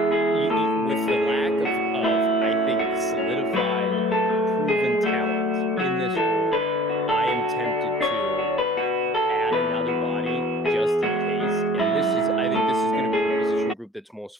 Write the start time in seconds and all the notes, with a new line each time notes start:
Already playing: E2 G#3 E4 G#4
0.12 E4 G#4
0.50 A2 A4
0.89 C#4
1.08 G#4
1.28 C#4
1.65 F#4
2.03 A3 E4
2.42 C#4
2.79 F#4
3.17 C#4
3.53 F#3 A3 F#4 B4
3.92 A3
4.12 A4
4.29 A3
4.68 G#4
5.03 A3 F#4
5.77 F#3 F#4
6.15 E3 A4
6.52 D3 B4
6.89 F#4
7.09 A4
7.28 F#4
7.64 D4
8.00 D4 C#5
8.39 F#4
8.58 B4
8.77 F#4
9.14 A4
9.51 E2 B4
9.88 F#4
10.26 F#4
10.66 G#4
11.03 G#3 F#4
11.40 G#3
11.78 F#2 E4
12.16 G#2
12.54 A2 A4
12.93 C#4
13.13 G#4
13.31 C#4
13.70 F#4